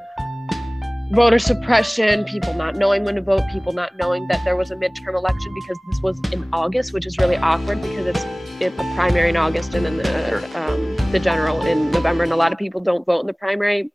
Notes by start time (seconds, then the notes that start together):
Already playing: F5
0.18 C3 A5, closed hi-hat
0.49 C2 A5, snare, closed hi-hat
0.82 G5, closed hi-hat
1.14 E5, closed hi-hat
1.45 C2 E5, kick, closed hi-hat
1.78 D5, closed hi-hat
2.10 C3 E5, closed hi-hat
2.42 C2 F5, snare, closed hi-hat
2.74 closed hi-hat
3.06 closed hi-hat
3.38 C2 G5, kick, closed hi-hat
3.70 closed hi-hat
4.01 C3 A5, closed hi-hat
4.33 C2 A5, snare, closed hi-hat
4.65 closed hi-hat
4.97 closed hi-hat
5.28 C2 C6, kick, closed hi-hat
5.61 closed hi-hat
5.92 C3, kick, closed hi-hat
6.24 C2, snare, closed hi-hat
6.56 closed hi-hat
6.88 closed hi-hat
7.19 C2 C3 G3 C4 E4 G4 A4 E5, kick, clap, crash, tambourine
7.51 ride
7.68 clap
7.82 C2 G3 C4 E4 A4, ride, tambourine
8.14 C2 C3 G3 C4 E4 A4 B4 G5, snare, clap, ride
8.45 ride, tambourine
8.62 clap
8.78 C2 C4 E4 A4 A5, ride
8.94 clap
9.03 A5
9.08 C2 C3 G3 C4 E4 G4 A4 G5, kick, clap, ride, tambourine
9.42 ride
9.57 clap
9.72 C2 G3 C4 E4 A4, ride
10.04 C2 C3 G3 C4 E4 A4 B4, snare, clap, ride
10.36 ride, tambourine
10.52 clap
10.67 C2 C4 E4 A4, ride
10.84 clap
10.98 C2 C3 G3 B3 D4 G4 A4, kick, clap, ride, tambourine
11.30 A5, ride
11.47 clap
11.61 C2 G3 B3 D4 A4 A5, ride, tambourine
11.93 C2 C3 G3 B3 D4 A4 B4 B5, snare, clap, ride
12.25 ride, tambourine
12.41 clap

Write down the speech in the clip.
voter suppression, people not knowing when to vote, people not knowing that there was a midterm election because this was in August, which is really awkward because it's a primary in August and then the sure. um, the general in November. And a lot of people don't vote in the primary.